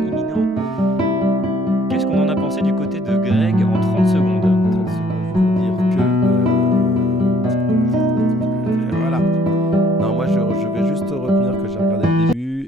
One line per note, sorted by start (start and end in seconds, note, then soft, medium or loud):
0.00 0.23 F#3 medium
0.00 0.34 A3 medium
0.00 0.11 D#4 medium
0.12 0.57 D#4 soft
0.35 0.57 A3 soft
0.56 1.88 C3 medium
0.78 1.20 G3 soft
0.99 1.37 E4 medium
1.21 1.65 G3 soft
1.43 2.36 E4 soft
1.67 2.12 G3 medium
1.90 2.94 C4 medium
2.13 2.59 G3 soft
2.37 2.83 E4 medium
2.60 3.07 G3 medium
2.85 3.30 E4 soft
3.08 3.30 G3 soft
3.30 4.61 A2 medium
3.53 3.96 F#3 medium
3.75 4.10 E4 medium
3.97 4.41 F#3 medium
4.20 5.09 E4 soft
4.42 4.86 F#3 soft
4.64 5.98 A2 medium
4.87 5.34 E3 medium
5.10 5.55 E4 medium
5.34 5.77 F#3 medium
5.56 6.02 E4 soft
5.78 6.01 F#3 soft
5.98 7.39 B2 medium
6.22 6.70 G3 soft
6.46 6.85 E4 medium
6.72 7.18 G3 soft
6.96 7.45 E4 soft
7.20 7.45 G3 soft
7.44 8.88 B2 medium
7.69 8.16 A3 soft
7.93 8.32 D#4 medium
8.17 8.65 A3 soft
8.41 8.92 D#4 soft
8.66 8.92 A3 soft
8.92 10.46 E3 medium
9.18 9.71 G3 soft
9.46 9.88 E4 medium
9.72 10.25 G3 soft
10.00 10.49 E4 soft
10.26 10.76 G3 soft
10.50 11.00 E4 soft
10.77 11.27 G3 soft
11.01 11.52 E4 medium
11.28 11.78 G3 medium
11.53 12.04 E4 soft
11.79 12.04 G3 soft
12.03 12.33 E3 medium
12.29 12.33 B3 medium